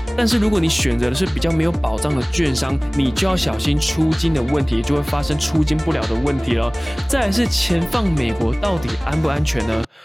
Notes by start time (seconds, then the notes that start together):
Already playing: D3 A3 F4
0.07 D2 A#4, closed hi-hat, open hi-hat
0.19 D2 E4, snare, closed hi-hat, shaker
0.31 A4, kick, clap, shaker
0.43 D2 A4, closed hi-hat, mid tom, claves, shaker
0.55 D2 F4, closed hi-hat, open hi-hat, mid tom, shaker
0.67 D2 E4, shaker
0.73 shaker
0.79 D3 D4 F4, kick, closed hi-hat, shaker
0.91 D4, claves, shaker
1.03 D2 A4, closed hi-hat, open hi-hat, shaker
1.15 C2 D4, shaker
1.27 A4, kick, snare, clap, closed hi-hat, shaker
1.39 D2 C4, shaker
1.50 D2 E4, closed hi-hat, open hi-hat, claves, shaker
1.62 D2 E4, snare, shaker
1.74 D4, kick, closed hi-hat, shaker
1.86 A4, shaker
1.98 D2 A4, closed hi-hat, open hi-hat
2.10 D2 E4, clap, mid tom, claves, shaker
2.21 A4, kick, snare, clap, closed hi-hat, shaker
2.34 D2 A4, closed hi-hat, shaker
2.45 D2 F4, closed hi-hat, open hi-hat, mid tom, shaker
2.58 D2 E4, shaker
2.64 shaker
2.69 D4, kick, closed hi-hat, claves, shaker
2.81 D4, shaker
2.93 D2 A4, closed hi-hat, open hi-hat, shaker
3.05 C2 D4, shaker
3.17 A4, kick, snare, clap, closed hi-hat, shaker
3.29 D2 C4, claves, shaker
3.41 D2 E4, closed hi-hat, open hi-hat, shaker
3.53 D2 E4, shaker
3.65 D4, kick, closed hi-hat, shaker
3.77 A4, shaker
3.88 D2 A4, closed hi-hat, open hi-hat, claves
4.01 D2 E4, shaker
4.12 A4, kick, snare, clap, closed hi-hat, shaker
4.24 D2 A4, snare, mid tom, shaker
4.36 D2 F4, closed hi-hat, open hi-hat, mid tom, shaker
4.48 D2 E4, claves, shaker
4.54 shaker
4.60 D4, kick, closed hi-hat, shaker
4.72 D4, shaker
4.84 D2 A4, closed hi-hat, open hi-hat, shaker
4.96 C2 D4, shaker
5.07 A4, kick, snare, clap, closed hi-hat, claves, shaker
5.20 D2 C4, shaker
5.31 D2 E4, closed hi-hat, open hi-hat, shaker
5.43 D2 E4, snare, shaker
5.55 D4, kick, closed hi-hat, shaker
5.67 A4, claves, shaker
5.79 D2 A4, closed hi-hat, open hi-hat
5.91 D2 E4, clap, mid tom, shaker
6.03 A4, kick, snare, clap, closed hi-hat, shaker
6.15 D2 A4, closed hi-hat, shaker
6.27 D2 F4, closed hi-hat, open hi-hat, mid tom, claves, shaker
6.39 D2 E4, shaker
6.45 shaker
6.50 D4, kick, closed hi-hat, shaker
6.62 D4, shaker
6.74 D2 A4, closed hi-hat, open hi-hat, shaker
6.86 C2 D4, claves, shaker
6.98 A4, kick, snare, clap, closed hi-hat, shaker
7.10 D2 C4, shaker
7.22 D2 E4, closed hi-hat, open hi-hat, shaker
7.34 D2 E4, shaker
7.45 D4, kick, snare, closed hi-hat, claves, shaker
7.58 A4, snare, closed hi-hat, shaker
7.69 D2 D4, closed hi-hat, open hi-hat, shaker
7.81 D1 A4, shaker
7.93 A3, kick, snare, clap, closed hi-hat, shaker
8.05 D2 A3, snare, mid tom, claves, shaker
8.17 D2 D5, closed hi-hat, open hi-hat, mid tom, shaker
8.29 C2 A4, shaker
8.35 shaker
8.41 A#3 D4, kick, closed hi-hat, ride, shaker
8.53 D4, claves, shaker
8.65 D2 A#4, closed hi-hat, open hi-hat, ride, shaker
8.77 C2 D4, shaker
8.89 A4, kick, snare, clap, closed hi-hat, ride, shaker
9.01 D2 C4, shaker
9.12 D2 E4, closed hi-hat, open hi-hat, ride, claves, shaker
9.24 D2 E4, snare, shaker
9.36 D4, kick, closed hi-hat, ride, shaker
9.48 A#4, shaker
9.59 D2 A#4, closed hi-hat, open hi-hat, ride
9.72 D2 E4, clap, mid tom, claves, shaker